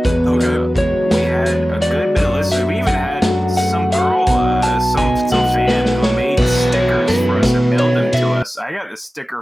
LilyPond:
<<
  \new Staff \with { instrumentName = "Electric slide guitar" } { \time 6/8 \key b \mixolydian \tempo 4. = 57 b'4 cis''4. d''8~ | d''8 e''8 fis''4 fis''8 fis''8~ | fis''8 a''8 <dis'' gis''>8 fis''8 b'8 cis''8 | b'8 cis''8 b'4 cis''8 e''8 | }
  \new Staff \with { instrumentName = "Steel-string acoustic guitar" } { \time 6/8 \key b \mixolydian <e, b, fis gis b fis'>8 <fis gis b fis'>8 <fis gis b fis'>8 <e, b, fis gis b fis'>8 <fis gis b fis'>8 <fis gis b fis'>8 | <fis a d' fis'>8 <a d' fis'>8 <fis a d' fis'>8 <fis a d' fis'>8 <fis a d' fis'>8 <a d' fis'>8 | <b, fis b dis' fis'>8 <b dis' fis'>8 <fis b dis' fis'>8 <b, fis b dis' fis'>8 <fis b dis' fis'>8 <b dis' fis'>8 | <b, e b e' fis'>4 <e b e' fis'>8 <b, e b e' fis'>4 <b e' fis'>8 | }
  \new Staff \with { instrumentName = "Clean electric guitar" } { \clef bass \time 6/8 \key b \mixolydian e,8 fis8 gis8 fis8 gis8 fis'8 | fis8 fis8 a8 fis8 a8 fis'8 | b,8 fis8 b8 fis8 b8 fis'8 | <b, e b e' fis'>2. | }
  \new Staff \with { instrumentName = "Fingered electric bass" } { \clef bass \time 6/8 \key b \mixolydian e,4. e,4. | fis,4. fis,4. | b,,4. b,,4. | b,,4 fis,8 b,4 b,8 | }
  \new DrumStaff \with { instrumentName = "Drums" } \drummode { \time 6/8 <hh bd>8 hh8 <hh bd>8 <hh sn>8 hh8 hh8 | <hh bd>8 hh8 <hh bd>8 <hh sn>8 hh8 hh8 | <hh bd>8 hh8 <hh bd>8 sn8 sn16 sn16 sn8 | <cymc bd>8 cymr8 cymr8 <bd cymr sn>8 cymr8 cymr8 | }
>>